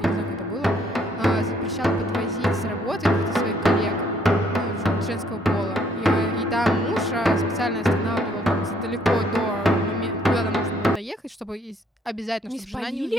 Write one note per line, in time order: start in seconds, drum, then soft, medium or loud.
0.04 frame drum medium
0.64 frame drum medium
0.95 frame drum medium
1.24 frame drum medium
1.84 frame drum medium
2.15 frame drum medium
2.44 frame drum medium
3.05 frame drum medium
3.35 frame drum medium
3.65 frame drum loud
4.26 frame drum medium
4.55 frame drum medium
4.86 frame drum medium
5.46 frame drum medium
5.76 frame drum medium
6.06 frame drum medium
6.66 frame drum medium
6.96 frame drum medium
7.26 frame drum medium
7.86 frame drum medium
8.17 frame drum medium
8.46 frame drum medium
9.06 frame drum medium
9.35 frame drum medium
9.66 frame drum medium
10.25 frame drum medium
10.55 frame drum medium
10.85 frame drum medium